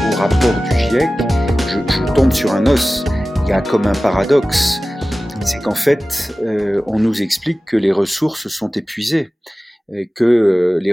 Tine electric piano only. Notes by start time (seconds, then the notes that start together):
Already playing: F3 C#4 G#4 A#4
1.30 C#4 F4 G#4 A#4
1.88 B3 D#4 F#4 A#4
3.65 B3 D#4 F#4 A#4
4.54 F3 C#4 G#4 A#4
6.00 C#4 F4 G#4 A#4
6.59 B3 D#4 F#4 A#4
8.35 B3 D#4 F#4 A#4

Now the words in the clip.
au rapport du GIEC, je, je, tombe sur un os il y a comme un paradoxe, mmh. c'est qu'en fait, euh, on nous explique que les ressources sont épuisées, et que euh, les